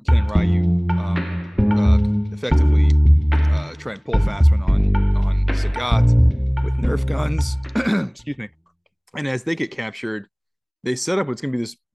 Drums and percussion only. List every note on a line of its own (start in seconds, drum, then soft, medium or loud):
0.08 kick loud
0.08 low woodblock medium
0.08 shaker soft
0.24 shaker soft
0.36 shaker medium
0.51 shaker soft
0.63 shaker soft
0.78 shaker soft
0.89 low woodblock medium
0.89 shaker medium
1.05 shaker soft
1.17 clap medium
1.17 shaker soft
1.32 shaker soft
1.44 shaker medium
1.60 shaker soft
1.71 low woodblock medium
1.71 shaker soft
1.86 kick medium
1.86 shaker soft
1.98 shaker medium
2.14 shaker soft
2.25 shaker soft
2.40 shaker soft
2.51 low woodblock medium
2.51 shaker medium
2.67 shaker soft
2.79 shaker soft
2.94 shaker soft
3.05 kick loud
3.05 shaker medium
3.21 shaker soft
3.32 clap medium
3.32 low woodblock medium
3.32 shaker soft
3.48 shaker soft
3.60 shaker medium
3.75 shaker soft
3.87 shaker soft
4.02 shaker soft
4.13 low woodblock medium
4.13 shaker medium
4.29 shaker soft
4.40 kick loud
4.40 shaker soft
4.56 shaker soft
4.68 shaker medium
4.83 shaker soft
4.95 low woodblock medium
4.95 shaker soft
5.10 shaker soft
5.22 shaker medium
5.38 shaker soft
5.49 clap medium
5.49 shaker soft
5.65 shaker soft
5.76 low woodblock medium
5.76 shaker medium
5.91 shaker soft
6.03 shaker soft
6.18 kick loud
6.18 shaker soft
6.30 shaker medium
6.46 shaker soft
6.57 low woodblock medium
6.57 shaker soft
6.73 shaker soft
6.84 shaker medium
7.00 shaker soft
7.12 shaker soft
7.27 shaker soft
7.38 kick loud
7.38 low woodblock medium
7.38 shaker medium
7.54 shaker soft
7.65 clap medium
7.65 shaker soft
7.81 shaker soft
7.92 shaker medium
8.08 shaker soft
8.19 low woodblock medium
8.19 shaker soft
8.35 shaker soft
8.47 shaker medium